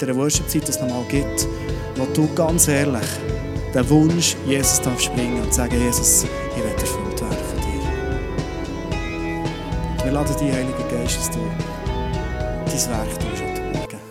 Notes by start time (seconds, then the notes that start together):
0.34 F#2 C#3 C#4 E4 A4, kick, closed hi-hat
0.61 D#4, closed hi-hat
0.88 E4, closed hi-hat
1.15 E4, kick, closed hi-hat
1.42 kick, closed hi-hat
1.69 C#4, kick, closed hi-hat
1.96 C#4, closed hi-hat
2.22 closed hi-hat
2.49 C#4, kick, closed hi-hat
2.76 D#4, closed hi-hat
3.02 E4, snare, closed hi-hat
3.29 E4, kick, closed hi-hat
3.56 kick, closed hi-hat
3.83 C#4, kick, closed hi-hat
4.09 C#4, snare, closed hi-hat
4.36 closed hi-hat
4.63 F#1 F#3 C#4 E4 F#4 A4, kick, crash
4.90 closed hi-hat
5.03 F#1
5.17 D#4 A4, snare, closed hi-hat
5.43 C#2 C#4, kick, closed hi-hat
5.70 E4 B4, kick, closed hi-hat
5.97 F#1, kick, closed hi-hat
6.24 E4 C#5, snare, closed hi-hat
6.50 E1 E4, closed hi-hat
6.78 F#1 F#4 B4, kick, closed hi-hat
7.05 closed hi-hat
7.17 F#1
7.31 D#4, snare, closed hi-hat
7.57 C#2 C#4 A4, kick, closed hi-hat
7.85 E4 F#4, kick, closed hi-hat
8.12 F#1, kick, closed hi-hat
8.38 E4, snare, closed hi-hat
8.64 D#1 E4, closed hi-hat
8.91 E1 E3 B3 E4 G#4 D#5 G#5, kick, closed hi-hat
9.19 closed hi-hat
9.32 E1
9.45 C#4 A4, snare, closed hi-hat
9.72 B1 B3, kick, closed hi-hat
9.98 D#4 B4, kick, closed hi-hat
10.26 E1, kick, closed hi-hat
10.52 D#4 C#5, snare, closed hi-hat
10.79 D#1 D#4, closed hi-hat
11.06 E1 E4 B4, kick, closed hi-hat
11.33 closed hi-hat
11.46 E1
11.59 C#4, snare, closed hi-hat
11.86 B1 B3 A4, kick, closed hi-hat
12.13 D#4 F#4, kick, closed hi-hat
12.40 E1, kick, closed hi-hat
12.67 D#4, snare, closed hi-hat
12.93 E1 D#4, kick, closed hi-hat
13.20 F#1 F#3 C#4 E4 F#4 A4, kick, closed hi-hat
13.48 closed hi-hat
13.61 F#1
13.74 D#4 A4, snare, closed hi-hat